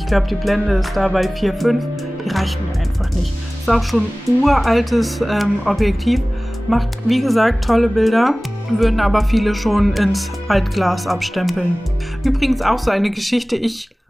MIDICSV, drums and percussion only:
0, 0, Header, 1, 2, 480
1, 0, Start_track
1, 0, Tempo, 759494
1, 54, Time_signature, 4, 2, 24, 8
1, 8143, End_track
2, 0, Start_track
2, 0, Title_t, "Drums"
2, 55, Note_on_c, 9, 36, 115
2, 56, Note_on_c, 9, 42, 63
2, 119, Note_off_c, 9, 36, 0
2, 120, Note_off_c, 9, 42, 0
2, 297, Note_on_c, 9, 42, 70
2, 360, Note_off_c, 9, 42, 0
2, 426, Note_on_c, 9, 36, 98
2, 489, Note_off_c, 9, 36, 0
2, 536, Note_on_c, 9, 42, 67
2, 542, Note_on_c, 9, 39, 125
2, 599, Note_off_c, 9, 42, 0
2, 605, Note_off_c, 9, 39, 0
2, 777, Note_on_c, 9, 42, 90
2, 841, Note_off_c, 9, 42, 0
2, 1014, Note_on_c, 9, 42, 89
2, 1077, Note_off_c, 9, 42, 0
2, 1256, Note_on_c, 9, 42, 71
2, 1320, Note_off_c, 9, 42, 0
2, 1389, Note_on_c, 9, 37, 99
2, 1452, Note_off_c, 9, 37, 0
2, 1493, Note_on_c, 9, 42, 66
2, 1501, Note_on_c, 9, 39, 115
2, 1556, Note_off_c, 9, 42, 0
2, 1564, Note_off_c, 9, 39, 0
2, 1734, Note_on_c, 9, 36, 102
2, 1734, Note_on_c, 9, 42, 59
2, 1797, Note_off_c, 9, 36, 0
2, 1797, Note_off_c, 9, 42, 0
2, 1799, Note_on_c, 9, 42, 59
2, 1863, Note_off_c, 9, 42, 0
2, 1863, Note_on_c, 9, 42, 55
2, 1864, Note_on_c, 9, 36, 96
2, 1919, Note_off_c, 9, 42, 0
2, 1919, Note_on_c, 9, 42, 57
2, 1928, Note_off_c, 9, 36, 0
2, 1972, Note_on_c, 9, 49, 83
2, 1973, Note_off_c, 9, 42, 0
2, 1973, Note_on_c, 9, 42, 60
2, 1974, Note_on_c, 9, 36, 107
2, 2036, Note_off_c, 9, 42, 0
2, 2036, Note_off_c, 9, 49, 0
2, 2037, Note_off_c, 9, 36, 0
2, 2214, Note_on_c, 9, 42, 64
2, 2278, Note_off_c, 9, 42, 0
2, 2344, Note_on_c, 9, 36, 83
2, 2408, Note_off_c, 9, 36, 0
2, 2454, Note_on_c, 9, 42, 66
2, 2461, Note_on_c, 9, 26, 116
2, 2518, Note_off_c, 9, 42, 0
2, 2524, Note_off_c, 9, 26, 0
2, 2695, Note_on_c, 9, 42, 84
2, 2759, Note_off_c, 9, 42, 0
2, 2821, Note_on_c, 9, 36, 87
2, 2885, Note_off_c, 9, 36, 0
2, 2931, Note_on_c, 9, 42, 76
2, 2995, Note_off_c, 9, 42, 0
2, 3174, Note_on_c, 9, 42, 63
2, 3237, Note_off_c, 9, 42, 0
2, 3412, Note_on_c, 9, 42, 58
2, 3419, Note_on_c, 9, 26, 112
2, 3475, Note_off_c, 9, 42, 0
2, 3483, Note_off_c, 9, 26, 0
2, 3654, Note_on_c, 9, 36, 91
2, 3656, Note_on_c, 9, 42, 69
2, 3718, Note_off_c, 9, 36, 0
2, 3720, Note_off_c, 9, 42, 0
2, 3895, Note_on_c, 9, 36, 103
2, 3896, Note_on_c, 9, 42, 59
2, 3958, Note_off_c, 9, 36, 0
2, 3959, Note_off_c, 9, 42, 0
2, 4134, Note_on_c, 9, 42, 62
2, 4197, Note_off_c, 9, 42, 0
2, 4265, Note_on_c, 9, 36, 89
2, 4328, Note_off_c, 9, 36, 0
2, 4375, Note_on_c, 9, 42, 65
2, 4381, Note_on_c, 9, 26, 111
2, 4438, Note_off_c, 9, 42, 0
2, 4444, Note_off_c, 9, 26, 0
2, 4618, Note_on_c, 9, 42, 85
2, 4681, Note_off_c, 9, 42, 0
2, 4743, Note_on_c, 9, 36, 90
2, 4806, Note_off_c, 9, 36, 0
2, 4853, Note_on_c, 9, 42, 73
2, 4917, Note_off_c, 9, 42, 0
2, 5097, Note_on_c, 9, 42, 66
2, 5160, Note_off_c, 9, 42, 0
2, 5334, Note_on_c, 9, 42, 61
2, 5341, Note_on_c, 9, 26, 111
2, 5397, Note_off_c, 9, 42, 0
2, 5405, Note_off_c, 9, 26, 0
2, 5575, Note_on_c, 9, 36, 93
2, 5578, Note_on_c, 9, 42, 67
2, 5639, Note_off_c, 9, 36, 0
2, 5641, Note_off_c, 9, 42, 0
2, 5706, Note_on_c, 9, 36, 87
2, 5769, Note_off_c, 9, 36, 0
2, 5815, Note_on_c, 9, 36, 104
2, 5816, Note_on_c, 9, 42, 60
2, 5878, Note_off_c, 9, 36, 0
2, 5879, Note_off_c, 9, 42, 0
2, 6056, Note_on_c, 9, 42, 62
2, 6119, Note_off_c, 9, 42, 0
2, 6185, Note_on_c, 9, 36, 85
2, 6248, Note_off_c, 9, 36, 0
2, 6294, Note_on_c, 9, 42, 64
2, 6300, Note_on_c, 9, 26, 114
2, 6357, Note_off_c, 9, 42, 0
2, 6363, Note_off_c, 9, 26, 0
2, 6536, Note_on_c, 9, 42, 86
2, 6599, Note_off_c, 9, 42, 0
2, 6662, Note_on_c, 9, 36, 86
2, 6726, Note_off_c, 9, 36, 0
2, 6773, Note_on_c, 9, 42, 77
2, 6837, Note_off_c, 9, 42, 0
2, 7016, Note_on_c, 9, 42, 68
2, 7079, Note_off_c, 9, 42, 0
2, 7254, Note_on_c, 9, 42, 60
2, 7262, Note_on_c, 9, 26, 112
2, 7317, Note_off_c, 9, 42, 0
2, 7325, Note_off_c, 9, 26, 0
2, 7495, Note_on_c, 9, 36, 94
2, 7497, Note_on_c, 9, 42, 71
2, 7558, Note_off_c, 9, 36, 0
2, 7560, Note_off_c, 9, 42, 0
2, 7735, Note_on_c, 9, 36, 103
2, 7736, Note_on_c, 9, 42, 60
2, 7798, Note_off_c, 9, 36, 0
2, 7799, Note_off_c, 9, 42, 0
2, 7975, Note_on_c, 9, 42, 60
2, 8039, Note_off_c, 9, 42, 0
2, 8105, Note_on_c, 9, 36, 91
2, 8143, Note_off_c, 9, 36, 0
2, 8143, End_track
0, 0, End_of_file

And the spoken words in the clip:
Ich glaube, die Blende ist da bei 4,5. Die reicht mir einfach nicht. Ist auch schon uraltes ähm, Objektiv. Macht, wie gesagt, tolle Bilder. würden aber viele schon ins Altglas abstempeln. Übrigens auch so eine Geschichte, ich